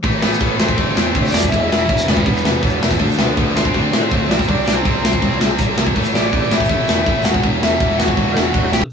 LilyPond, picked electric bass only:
\new Staff \with { instrumentName = "Picked electric bass" } { \clef bass \time 4/4 \key a \dorian \tempo 4 = 162 a,,8 a,,8 a,,8 a,,8 a,,8 e,8 d,8 e,,8 | e,,8 e,,8 e,,8 e,,8 e,,8 e,,8 e,,8 e,8 | d,8 d,8 d,8 d,8 d,8 a,8 d,8 c,8 | c,8 c,8 c,8 c,8 c,8 c,8 c,8 c,8 |
a,,8 a,,8 a,,8 a,,8 a,,8 e,8 a,,8 e,,8 | e,,8 e,,8 e,,8 e,,8 e,,8 e,,8 e,,8 cis,8 | }